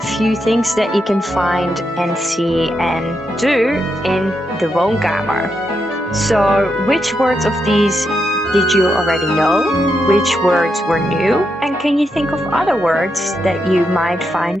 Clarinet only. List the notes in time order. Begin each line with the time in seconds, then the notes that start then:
0.04 A4
2.48 G#4
3.69 A4
4.88 G#4
7.28 G#4
9.69 G#4
10.91 A#4
12.12 A#4